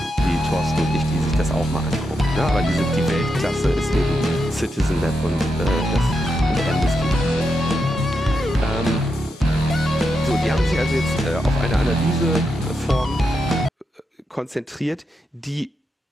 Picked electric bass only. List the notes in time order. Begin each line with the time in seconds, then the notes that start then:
0.19 D#1
1.92 C#1
2.20 C#1
2.49 C#1
2.64 E1
3.21 C#1
3.35 C#1
3.64 C#1
3.93 C#1
4.23 E1
4.37 C#1
4.80 D#1
5.67 A1
5.96 B1
6.10 D#1
6.25 E1
6.39 D#1
6.53 C#1
6.82 D#1
7.11 C#1
7.24 E1
7.82 C#1
7.97 C#1
8.27 C#1
8.55 C#1
8.83 E1
8.97 C#1
9.41 D#1
11.16 C#1
11.45 C#1
11.74 C#1
11.88 E1
12.46 C#1
12.62 C#1
12.90 C#1
13.19 C#1
13.47 E1
13.63 C#1